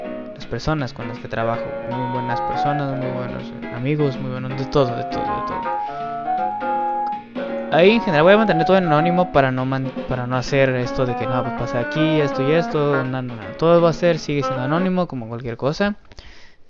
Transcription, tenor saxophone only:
X:1
M:4/4
L:1/8
Q:"Swing" 1/4=162
K:Db
V:1 name="Tenor saxophone" clef=bass
_C, z6 B,,- | B,,2 G,2 F, E, D, B,,- | B,, z6 z | z C,2 F, A, G, F, =D,- |
=D, E, F, F,3 z B,,- | B,,2 G,2 F, E, D, =D,- | =D, z6 z | z2 D _C =C B, D =D |
E D C B, =A, E, z2 | z4 z C =D _D |]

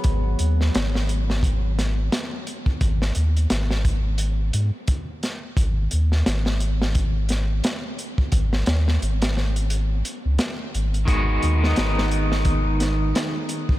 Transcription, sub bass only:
X:1
M:4/4
L:1/16
Q:"Swing 16ths" 1/4=87
K:G#m
V:1 name="Sub bass" clef=bass
G,,,2 D,,2 G,,,8 z4 | G,,,2 D,,2 G,,,6 G,, z4 z | G,,,2 D,,2 G,,,8 z4 | G,,,2 D,,2 G,,,6 z C,, z2 G,,,2 |
G,,,2 D,,2 G,,,8 z4 |]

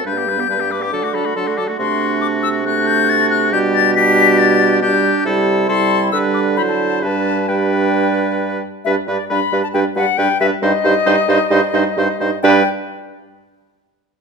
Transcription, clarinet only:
X:1
M:4/4
L:1/16
Q:1/4=136
K:G
V:1 name="Clarinet"
D B, D B, D B, D B, D F D F D F D F | D8 D8 | D4 D8 D4 | E4 E4 D4 E4 |
D4 D8- D2 z2 | D2 D2 D2 D2 D2 D2 D2 D2 | _E2 E2 E2 E2 E2 E2 E2 E2 | D2 z12 z2 |]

